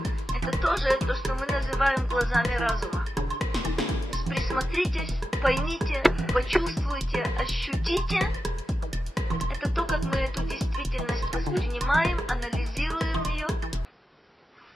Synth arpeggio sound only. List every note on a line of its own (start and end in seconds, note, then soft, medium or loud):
0.42 0.47 E3 medium
1.01 1.10 E3 medium
1.49 1.55 E3 medium
2.10 2.17 E3 medium
2.58 2.63 E3 medium
3.17 3.26 D3 loud
3.65 3.71 E3 medium
3.78 3.83 D3 medium
3.89 3.95 E3 medium
4.50 4.57 E3 medium
4.98 5.03 E3 medium
5.57 5.66 E3 medium
6.05 6.11 E3 medium
6.66 6.73 E3 medium
7.14 7.19 E3 medium
7.73 7.82 E3 medium
8.21 8.27 E3 medium
8.82 8.89 E3 medium
9.30 9.35 E3 medium
9.89 9.98 E3 medium
10.37 10.43 E3 medium
10.98 11.03 E3 medium
11.33 11.39 E3 loud
11.46 11.49 D3 medium
12.05 12.11 E4 loud
12.53 12.59 E3 medium
13.14 13.19 E4 loud
13.62 13.67 E3 medium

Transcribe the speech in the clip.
Это тоже то, что мы называем глазами разума. То есть присмотритесь, поймите, почувствуйте, ощутите. Это то, как мы эту действительность воспринимаем, анализируем ее.